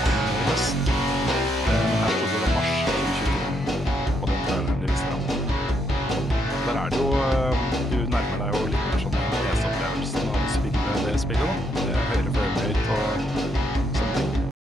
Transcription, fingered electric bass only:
0.06 0.43 F#1 medium
0.46 0.65 B1 medium
0.66 0.84 F#1 medium
0.87 1.24 F#1 medium
1.25 1.63 C2 medium
1.67 2.04 A1 medium
2.07 2.44 F#2 loud
2.46 2.84 E2 medium
2.87 3.27 F#1 medium
3.27 3.59 F#1 medium
3.67 3.83 F#1 medium
3.87 4.03 F#1 medium
4.08 4.24 F#1 medium
4.27 4.44 F#1 medium
4.48 4.64 C#2 medium
4.68 4.84 F#1 medium
4.89 5.21 F#1 medium
5.28 5.45 F#1 medium
5.49 5.65 F#1 medium
5.70 5.86 F#1 medium
5.89 6.06 F#1 medium
6.09 6.26 G#1 medium
6.31 6.49 A1 medium
6.49 6.82 F#1 medium
6.90 7.07 F#1 medium
7.12 7.28 F#1 medium
7.32 7.48 F#1 medium
7.52 7.68 F#1 medium
7.70 7.87 C#2 medium
7.93 8.08 F#1 medium
8.13 8.45 F#1 medium
8.52 8.68 F#1 medium
8.73 8.89 F#1 medium
8.93 9.09 F#1 medium
9.13 9.29 A#1 medium
9.32 9.49 B1 medium
9.53 9.69 A1 medium
9.73 10.06 F#1 medium
10.15 10.30 F#1 medium
10.34 10.50 F#1 medium
10.54 10.70 F#1 medium
10.74 10.90 F#1 medium
10.93 11.10 C#2 medium
11.14 11.30 F#1 medium
11.35 11.67 F#1 medium
11.73 11.90 F#1 medium
11.94 12.11 F#1 medium
12.14 12.31 F#1 medium
12.35 12.51 F#1 medium
12.52 12.69 A#1 medium
12.74 12.91 A1 medium
12.94 13.27 F#1 medium
13.34 13.51 F#1 medium
13.56 13.72 F#1 medium
13.75 13.91 F#1 medium
13.96 14.12 F#1 medium
14.16 14.32 C#2 medium
14.36 14.51 F#1 medium

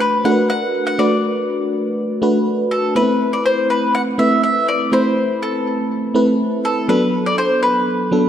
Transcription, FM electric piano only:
0.00 0.25 A3 medium
0.00 0.25 D4 medium
0.00 0.25 F#4 medium
0.00 0.32 B4 medium
0.25 0.86 A3 medium
0.25 0.86 D4 medium
0.25 0.86 F#4 medium
0.25 0.31 A#4 medium
0.32 0.89 B4 medium
0.99 1.80 A3 medium
0.99 1.80 D4 medium
0.99 1.80 F#4 medium
0.99 1.80 B4 medium
2.22 2.82 A3 medium
2.22 2.83 D4 medium
2.22 2.83 F#4 medium
2.22 2.83 B4 medium
2.95 3.76 A3 medium
2.95 3.02 B3 soft
2.95 3.77 E4 medium
2.95 3.77 B4 medium
3.02 3.80 C4 medium
4.18 4.79 A3 medium
4.18 4.79 C4 medium
4.18 4.79 E4 medium
4.18 4.80 B4 medium
4.92 5.73 A3 medium
4.92 5.73 C4 medium
4.92 5.73 E4 medium
4.92 5.74 B5 medium
6.14 6.76 A3 medium
6.14 6.76 C4 medium
6.14 6.76 E4 medium
6.14 6.76 B4 medium
6.88 7.70 F#3 medium
6.88 7.70 B3 medium
6.88 7.70 D4 medium
6.88 7.70 A4 medium
8.11 8.29 F#3 medium
8.11 8.29 B3 medium
8.11 8.29 D4 medium
8.11 8.29 A4 medium

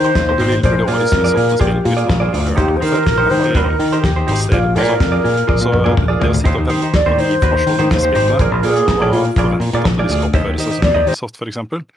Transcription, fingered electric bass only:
0.15 0.33 D#2 medium
0.39 0.57 G#1 medium
0.64 0.81 A#1 loud
0.88 1.05 A#2 medium
1.12 1.30 F2 medium
1.37 1.54 A#2 medium
1.61 1.78 A#1 medium
1.85 2.02 A#2 medium
2.10 2.27 A#1 loud
2.34 2.51 D2 medium
2.58 2.75 D#2 loud
2.82 2.99 D#3 medium
3.07 3.24 A#1 medium
3.31 3.48 D#3 medium
3.55 3.72 D#2 medium
3.79 3.96 D#3 loud
4.04 4.21 D#2 medium
4.28 4.45 G#1 medium
4.52 4.78 A#1 medium
4.76 4.93 A#2 medium
5.00 5.18 F2 medium
5.24 5.42 A#2 medium
5.49 5.58 A#1 loud
5.61 5.69 A#2 medium
5.72 5.82 A#1 medium
5.86 5.94 A#2 loud
5.98 6.15 A#1 medium
6.21 6.38 D2 medium
6.45 6.55 D#2 loud
6.58 6.66 D#2 medium
6.69 6.87 D#3 medium
6.94 7.03 D#2 medium
7.06 7.15 D#2 loud
7.18 7.36 D#3 medium
7.42 7.60 D#2 medium
7.67 7.76 D#3 loud
7.79 7.88 D#3 loud
7.91 8.08 D#2 medium
8.15 8.32 G#1 medium
8.39 8.49 A#1 medium
8.52 8.60 A#1 medium
8.63 8.81 A#2 medium
8.88 8.97 A#1 loud
9.00 9.09 A#1 loud
9.12 9.29 A#2 medium
9.36 9.54 A#1 medium
9.60 9.69 A#2 loud
9.73 9.82 A#2 loud
9.85 10.03 A#1 medium
10.09 10.27 D2 medium
10.34 10.43 D#2 loud
10.46 10.54 D#2 medium
10.58 10.75 D#3 medium
10.83 10.92 D#2 loud
10.94 11.03 D#2 loud
11.06 11.14 D#3 medium

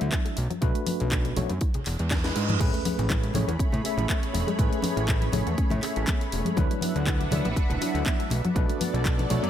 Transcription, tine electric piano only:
0.00 0.36 F#3 medium
0.00 0.36 D4 medium
0.00 0.36 E4 medium
0.00 0.36 E5 medium
0.61 1.33 A3 medium
0.61 1.34 D4 medium
0.61 1.34 F#4 medium
0.61 1.34 B4 loud
1.36 1.50 A3 medium
1.36 1.51 D4 medium
1.36 1.51 F#4 medium
1.36 1.51 C#5 medium
2.24 2.57 G#3 medium
2.24 2.58 D4 medium
2.24 2.58 E4 medium
2.24 2.58 B4 medium
2.59 3.31 A3 medium
2.59 3.32 C#4 medium
2.59 3.32 G#4 medium
2.59 3.33 B4 medium
3.34 3.49 A3 medium
3.34 3.49 C#4 medium
3.34 3.49 G#4 medium
3.34 3.49 C#5 medium
3.84 4.56 A3 medium
3.84 4.56 C#4 medium
3.84 4.56 G#4 medium
3.84 4.57 E5 medium
4.58 5.30 A3 medium
4.58 5.31 C#4 medium
4.58 5.31 G#4 medium
4.58 5.31 B4 loud
5.33 5.47 A3 medium
5.33 5.47 C#4 medium
5.33 5.48 G#4 medium
5.33 5.48 C#5 medium
5.82 6.54 A3 medium
5.82 6.54 C#4 medium
5.82 6.55 G#4 medium
5.82 6.55 E5 medium
6.56 7.28 F#3 medium
6.56 7.29 D4 medium
6.56 7.29 E4 medium
6.56 7.29 B4 loud
7.31 7.45 F#3 medium
7.31 7.46 D4 medium
7.31 7.46 E4 medium
7.31 7.46 D5 medium
7.81 8.29 F#3 medium
7.81 8.29 D4 medium
7.81 8.30 E4 medium
7.81 8.30 E5 medium
8.55 9.27 A3 medium
8.55 9.27 D4 medium
8.55 9.27 F#4 medium
8.55 9.28 B4 loud
9.30 9.44 A3 medium
9.30 9.44 D4 medium
9.30 9.44 F#4 medium
9.30 9.44 C#5 medium

